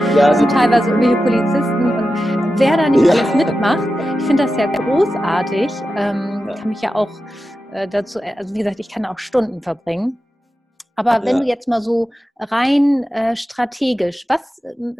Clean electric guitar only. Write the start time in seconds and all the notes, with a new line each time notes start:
Already playing: G#3 C#4 F4
0.24 F4
0.51 G#3 F4
0.77 G#3
1.04 F4
1.31 C#4
1.58 G#3
1.85 C#4
2.12 G#3
2.38 F4
2.65 D#3 G4
2.92 G#3
3.19 G4
3.46 C4
3.73 G#3
3.99 C4
4.26 G#3
4.53 G4
4.80 D#3 G4
5.06 G#3
5.33 G4
5.60 C4
5.87 G#3
6.13 C4
6.40 G#3
6.68 G4
6.94 E3 G4
7.21 A#3
7.47 G4
7.74 C4
8.01 A#3
8.27 C4
8.55 A#3
8.81 F4
8.94 G4
9.08 E3 G4
9.35 A#3
9.62 G4
9.88 C4
10.15 A#3
10.42 C4
10.69 A#3
10.96 G4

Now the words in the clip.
Ja, also teilweise irgendwelche Polizisten und wer da nicht ja. alles mitmacht. Ich finde das ja großartig. Ähm, ja. Kann mich ja auch äh, dazu, also wie gesagt, ich kann auch Stunden verbringen. Aber wenn du jetzt mal so rein äh, strategisch, was, äh,